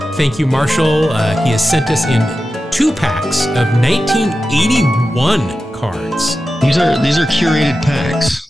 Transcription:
Already playing: G2
0.01 D#5
0.17 A2
0.50 E3 A3 C#4 E4
0.69 C5
0.85 E2 C#5
1.02 D5
1.18 E3 A3 C#4 E4 E5
1.37 F5
1.52 A2 E5
1.70 G5
1.86 E3 A3 C#4 E4 A5
2.03 C#4 E4 F#5
2.20 B2 E5
2.37 A4
2.54 A2 C#5
2.72 E5
2.87 G2 D5
3.05 D#5
3.22 D3 G3 B3 G4 E5
3.40 F#5
3.55 D3 G5
3.74 B4
3.90 D3 G3 B3 G4 D5
4.09 G5
4.24 A2 A5
4.43 B5
4.58 E3 A3 C#4 E4 C#6
4.75 C#4 E4 C#6
4.93 E2
5.25 E3 A3 C#4 E4
5.60 A2
5.93 E3 A3 C#4 E4
6.11 C#4 E4 C5
6.28 E2 C#5
6.47 D5
6.61 E3 A3 C#4 E4 E5
6.79 F5
6.95 A2 E5
7.13 G5
7.28 E3 A3 C#4 E4 A5
7.47 F#5
7.62 E2 E5
7.81 A4
7.95 E3 A3 C#4 E4 C#5
8.13 E5

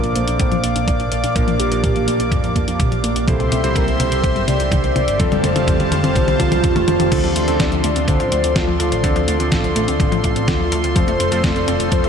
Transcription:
Already playing: F3 A#3 D4 A#4 D5 F5 D6
0.04 A#1 F3, closed hi-hat
0.15 A#1 A#3 C5, closed hi-hat
0.28 A#1 D4, closed hi-hat
0.40 A#1 D3, kick, closed hi-hat, mid tom
0.52 A#2 F3, closed hi-hat
0.63 A#1 A#3 D5, closed hi-hat
0.76 A#1 D4, closed hi-hat
0.88 A#1 D3, kick, closed hi-hat, mid tom
1.00 A#1 F3, closed hi-hat
1.11 A#1 A#3 D5, closed hi-hat
1.24 A#2 D4, closed hi-hat
1.36 A#1 D3 F3 A#3 D4 A#4, kick, closed hi-hat, mid tom
1.48 A#1 F3, closed hi-hat
1.60 A#1 A#3 G4, closed hi-hat
1.72 A#1 F3 A#3 D4 A#4, closed hi-hat
1.84 A#2 D3, kick, closed hi-hat, mid tom
1.96 A#1 F3, closed hi-hat
2.08 A#2 A#3, closed hi-hat
2.20 A#1 D4, closed hi-hat
2.32 F2 D3, kick, closed hi-hat, mid tom
2.44 F2 F3, closed hi-hat
2.56 F2 A#3, kick, closed hi-hat
2.68 F2 D4, closed hi-hat
2.80 A#1 D3, kick, closed hi-hat, mid tom
2.92 A#1 F3, closed hi-hat
3.04 A#1 A#3, closed hi-hat
3.16 A#1 D4, closed hi-hat
3.27 C2 E3 G3 C4 E4 G4 A4 C5 E5 C6, kick, closed hi-hat, mid tom
3.40 C2 G3, closed hi-hat
3.52 C2 C4, closed hi-hat, mid tom
3.64 C2 G3 C4 E4 C5, closed hi-hat
3.76 C2 E3 A#4, kick, closed hi-hat, mid tom
3.88 C2 G3, closed hi-hat
4.00 C2 C4 C5, closed hi-hat, mid tom
4.12 C2 E4, closed hi-hat
4.24 C2 E3, kick, closed hi-hat, mid tom
4.36 G1 G3, closed hi-hat
4.47 C2 C4 D5, closed hi-hat, mid tom
4.60 C2 E4, closed hi-hat
4.72 C2 E3, kick, closed hi-hat, mid tom
4.84 C2 G3, closed hi-hat
4.96 C2 C4 D5, closed hi-hat, mid tom
5.08 G1 E4, closed hi-hat
5.20 F1 F3 G3 C4 F4 A4 C5 F5 A5, kick, closed hi-hat, mid tom
5.32 F1 G3, closed hi-hat, mid tom
5.44 F1 A3 C5, closed hi-hat, mid tom
5.56 F1 G3 C4 F4 A4, closed hi-hat, mid tom
5.68 F2 F3, kick, closed hi-hat, mid tom
5.80 F1 G3, closed hi-hat, mid tom
5.92 F2 A3, closed hi-hat, mid tom
6.04 F1 C4, closed hi-hat, mid tom
6.16 C2 F3, kick, closed hi-hat, mid tom
6.28 C2 G3, closed hi-hat, mid tom
6.40 C2 A3 F4, kick, closed hi-hat, mid tom
6.52 C2 G3, closed hi-hat, mid tom
6.64 F1 C4, kick, closed hi-hat, mid tom
6.76 F1 A3, closed hi-hat, mid tom
6.88 F1 A3, closed hi-hat, mid tom
7.00 F1 G4, closed hi-hat, mid tom
7.12 D2 D3 F3 C4 D4 F4 A4 C5 D5 C6, kick, closed hi-hat, crash
7.24 D2 F3, closed hi-hat
7.36 D2 A3, closed hi-hat
7.48 D2 F3 C4 D4 A4, closed hi-hat
7.60 D2 D3 D5, kick, snare, closed hi-hat
7.72 D2 F3, closed hi-hat
7.84 D2 A3, closed hi-hat
7.96 D2 C4, closed hi-hat
8.08 D2 D3 C5, kick, closed hi-hat
8.20 A1 F3, closed hi-hat
8.32 D2 A3, closed hi-hat
8.44 D2 C4, closed hi-hat
8.56 D2 D3 F4, kick, snare, closed hi-hat
8.68 D2 F3
8.80 D2 A3 F4, closed hi-hat
8.92 A1 C4, closed hi-hat
9.04 D2 D3 F3 C4 D4 A4, kick, closed hi-hat
9.16 D2 F3, closed hi-hat
9.28 D2 A3, closed hi-hat
9.40 D2 F3 C4 D4 A4, closed hi-hat
9.52 A1 D3, kick, snare, closed hi-hat
9.64 D2 F3, closed hi-hat
9.76 A1 A3, closed hi-hat
9.88 D2 C4, closed hi-hat
10.00 A1 D3, kick, closed hi-hat
10.12 A1 F3, closed hi-hat
10.24 A1 A3 F4, kick, closed hi-hat
10.36 A1 C4, closed hi-hat
10.48 D2 D3, kick, snare, closed hi-hat
10.60 D2 F3
10.72 D2 A3, closed hi-hat
10.84 D2 C4, closed hi-hat
10.96 F1 F3 A3 C4 A4 C5, kick, closed hi-hat
11.08 F1 A3, closed hi-hat
11.20 F1 C4, closed hi-hat
11.32 F1 F3 A3 C4 F4 A4, closed hi-hat
11.44 F1 F3 D5, kick, snare, closed hi-hat
11.56 F1 A3, closed hi-hat
11.68 F1 C4, closed hi-hat
11.80 F1 F4, closed hi-hat
11.92 F1 F3 C5, kick, closed hi-hat
12.04 F2 A3, closed hi-hat

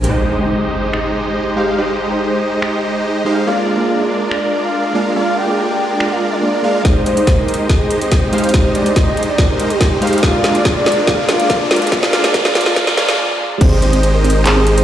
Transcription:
0.04 G#3, closed hi-hat
0.09 G#3 D#4 G4 C5 D#5, impact
0.39 G#3 D#4 G4 C5
0.93 finger snap
1.56 G#3 D#4 G4 C5 F5
1.77 G#3 D#4 G4 C5 D#5
2.08 G#3 D#4 G4 C5
2.62 finger snap
3.25 G#3 D#4 G4 C5 F5
3.46 G#3 A#3 D4 F4 G#4 A#4 D5 F5
3.68 F5
3.77 A#3 F4 G#4 D5
4.00 D5
4.31 D5, finger snap
4.63 F5
4.94 G#3 A#3 D4 F4 G#4 A#4 D5 F5
5.05 F5
5.15 G#3 A#3 D4 F4 G#4 A#4 D5
5.37 G5
5.46 A#3 F4 G#4
5.50 D5
5.58 G5
5.90 G5
6.00 finger snap
6.11 F5
6.32 D5
6.42 A#3 F4 G#4 D5
6.63 G#3 A#3 D4 F4 G#4 A#4 F5
6.84 G#3 D#4 G4 C5 D#5, kick, snare, closed hi-hat, riser
7.06 C5, closed hi-hat
7.15 G#3 D#4 G4, closed hi-hat
7.19 C5
7.27 kick, snare, closed hi-hat
7.38 A#4
7.48 closed hi-hat
7.54 closed hi-hat
7.69 G#4, kick, snare, closed hi-hat
7.91 closed hi-hat
8.01 C5, closed hi-hat
8.12 kick, snare, closed hi-hat
8.32 G#3 D#4 G4 C5 F5, closed hi-hat
8.38 closed hi-hat
8.44 C5, closed hi-hat
8.49 closed hi-hat
8.53 G#3 D#4 G4 C5 D#5, kick, snare, closed hi-hat
8.75 D5, closed hi-hat
8.84 G#3 D#4 G4 C5, closed hi-hat
8.96 D#5, kick, snare, closed hi-hat
9.17 closed hi-hat
9.23 closed hi-hat
9.28 D5
9.38 kick, snare, closed hi-hat
9.49 A#4
9.60 closed hi-hat
9.70 G4, closed hi-hat
9.81 kick, snare, closed hi-hat
10.01 G#3 D#4 G4 C5 F5, closed hi-hat
10.07 closed hi-hat
10.13 closed hi-hat
10.18 closed hi-hat
10.22 A#3 D4 F4 G#4 D5 F5, kick, snare, closed hi-hat
10.44 F5, snare, closed hi-hat
10.53 A#3 F4 G#4, closed hi-hat
10.57 D5
10.65 kick, snare, closed hi-hat
10.76 D5
10.86 snare, closed hi-hat
10.92 closed hi-hat
11.06 G#3 A#3 D4 F4 G#4 A#4 D5 F5, kick, snare, closed hi-hat
11.29 F5, snare, closed hi-hat
11.38 A#3 F4 G#4 D5, closed hi-hat
11.50 kick, snare, closed hi-hat
11.61 D5
11.71 snare, closed hi-hat
11.76 closed hi-hat
11.82 closed hi-hat
11.87 closed hi-hat
11.91 G#3 A#3 F4 G#4 D5 F5, kick, snare, closed hi-hat
12.03 snare
12.13 F5, snare, closed hi-hat
12.22 A#3 F4 G#4, snare, closed hi-hat
12.26 D5
12.33 G#3 A#3 D4 F4 A#4 D5 F5, kick, snare, closed hi-hat
12.45 snare
12.55 F5, snare, closed hi-hat
12.61 A#3, closed hi-hat
12.66 F4 G#4 D5, snare
12.75 G#3 A#3 D4 F4 A#4 D5 F5, kick, snare, closed hi-hat
12.87 snare
12.96 G#3 A#3 D4 F4 G#4 A#4 D5 F5, snare, closed hi-hat
13.09 snare, closed hi-hat
13.18 A#3 F4 G#4 D5
13.39 A#3 F4 G#4 D5
13.61 G#1 G#3 C4 D#4 G4 C5 D#5, kick, closed hi-hat, crash
13.72 C5
13.82 C4 C5, closed hi-hat
13.93 C4, closed hi-hat
14.03 G#4, closed hi-hat
14.14 A#4 C5
14.24 C4, closed hi-hat
14.30 closed hi-hat
14.35 C5
14.45 C4 G#4, clap, closed hi-hat
14.56 C4
14.67 G#4, closed hi-hat
14.77 C5, closed hi-hat

